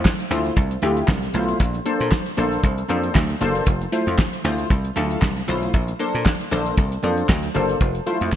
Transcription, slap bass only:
0.31 D2
0.57 C2
0.82 D2
1.08 C2
1.34 B1
1.60 A#1
2.01 A#2
2.38 A#1
2.64 C2
2.90 F2
3.15 D2
3.41 F#1
3.67 F1
4.07 F2
4.44 D2
4.70 C2
4.97 D2
5.22 C2
5.49 B1
5.74 A#1
6.15 A#2
6.52 A#1
6.77 C2
7.03 F2
7.29 D2
7.55 F#1
7.81 F1
8.21 F2

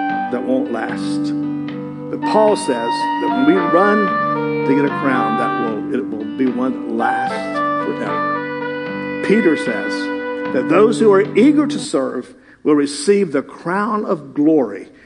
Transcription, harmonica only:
Already playing: G5
2.25 A#5
3.32 F5
3.56 A4 B4 D5
4.35 A#4
4.90 F4
5.16 G4
7.01 G5
7.30 A4 C5 E5
7.55 D5
7.82 B4
8.08 A4 B4 D5
8.36 B4
8.61 B4

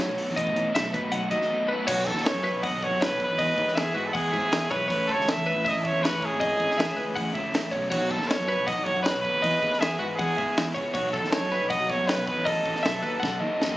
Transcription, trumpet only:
1.87 F#4
2.06 A4
2.24 C#5
2.62 D#5
2.83 C#5
3.02 B4
3.24 B4
3.78 G#4
3.95 F#4
4.06 A4
4.13 G#4
4.71 B4
4.90 B4
5.12 C#5
5.30 E5
5.68 D#5
5.78 D#5
5.84 C#5
6.03 B4
6.25 G#4
7.90 F#4
8.11 A4
8.28 C#5
8.67 D#5
8.84 C#5
9.02 B4
9.21 B4
9.80 G#4
9.99 F#4
10.16 G#4
10.93 F#4
11.12 A4
11.31 C#5
11.69 D#5
11.90 C#5
12.07 B4
12.28 B4
12.46 A4

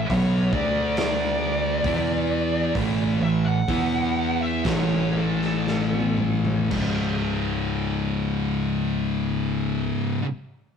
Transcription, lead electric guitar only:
0.13 C#5
0.54 D5
0.98 D5
3.22 E5
3.46 F#5
4.41 E5
4.69 C#5
5.18 A4

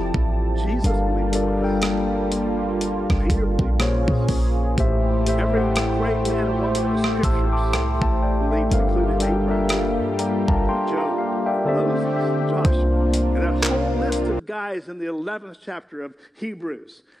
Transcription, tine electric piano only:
0.83 G3 D4 A4 A#4 F5
1.32 G3 D4 A4 A#4 D5
1.61 G3 D4 A4 A#4 G5
3.78 A#2 A#3 G#4 C5 C#5
4.77 A2 A3 G4 C5 E5
5.26 A2 A3 G4 C5 E5
5.54 A2 A3 G4 C5 F#5
5.64 G5
7.24 A5 E6
7.53 A5 D6
7.73 G5 C6
8.02 E5 A5
8.22 D5 G5
8.51 A4 E5
8.70 G3 D4 A4 A#4 F5
9.19 G3 D4 A4 A#4 G5
9.48 G3 D4 A4 A#4 E5
10.19 D5 G5 A#5
10.48 F5 A5 A#5
10.69 G5 C6
10.98 F5 A#5
11.18 F5
11.46 D5 E5 G5
11.65 D3 D4 G4 A4 C5 D5 E5
12.16 E5
12.64 A#3 D4 F4 C5
13.63 A#4

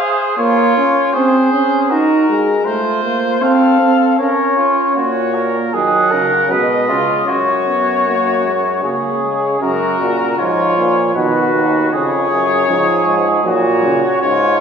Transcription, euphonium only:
4.97 A#2
5.75 D#3
6.13 C#3
6.51 B2
6.90 C#3
7.27 F#2
8.83 C#3
9.61 F#2
10.00 A#2
10.38 G#2
10.77 A#2
11.15 B2
11.54 D#2
11.92 F2
12.31 F#2
12.69 G#2
13.06 G#2
13.44 A#2
14.22 G#2

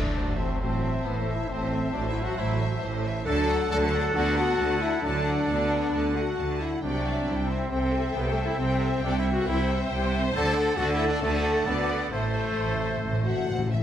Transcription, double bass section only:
Already playing: A1
0.17 A1
0.61 A1
1.05 A1
1.48 A1
1.94 A1
2.37 A1
2.81 A1
3.26 D2
3.71 D2
4.15 D2
4.58 D2
5.04 D2
5.49 D2
5.94 D2
6.38 D2
6.83 C2
7.28 C2
7.70 C2
8.14 C2
8.59 C2
9.03 C2
9.46 C2
9.90 C2
10.36 D2
10.79 D2
11.22 D2
11.68 D2
12.13 A1
12.59 A1
13.04 A1
13.49 A1

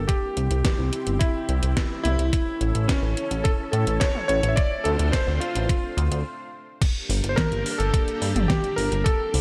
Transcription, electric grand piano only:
0.08 G4
1.19 E4
2.03 E4
2.88 C#4
3.44 A4
3.72 A4
4.00 C#5
4.28 C#5
4.49 E5
4.56 D5
4.84 A4
5.12 C5
5.40 F4
7.29 C5
7.36 A#4
7.71 A#4
7.78 A4
8.48 G4
8.76 A#4
9.04 A4

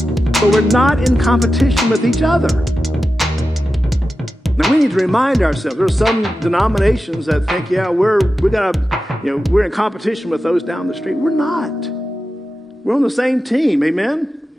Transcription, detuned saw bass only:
Already playing: D#2
0.35 D#2
0.71 E2
1.07 D#2
2.13 A#1
2.32 D#2
2.77 D#2
3.21 D#2
3.56 C#2
3.74 A#1

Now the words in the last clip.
but we're not in competition with each other. Now we need to remind ourselves. There are some denominations that think, yeah, we're we got you know, we're in competition with those down the street. We're not. We're on the same team. Amen.